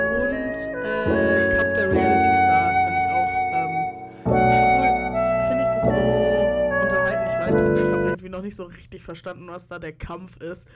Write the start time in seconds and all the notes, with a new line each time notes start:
Already playing: A1 A3 E4 F#4 C#5
0.32 D#5
0.73 B4
1.06 F#2 A3 E4
1.10 F#4 C#5
1.14 C#5
1.91 F#2 A3 E4 F#4
1.95 C#5 F#5
4.25 B1 A3 D4
4.30 F#4 C#5 F#5
5.12 E5
5.82 B1 A3 D4
5.86 F#4 C#5 D5
6.70 C#5
7.10 E5
7.46 G1 A3 D4
7.50 F4 A4 B4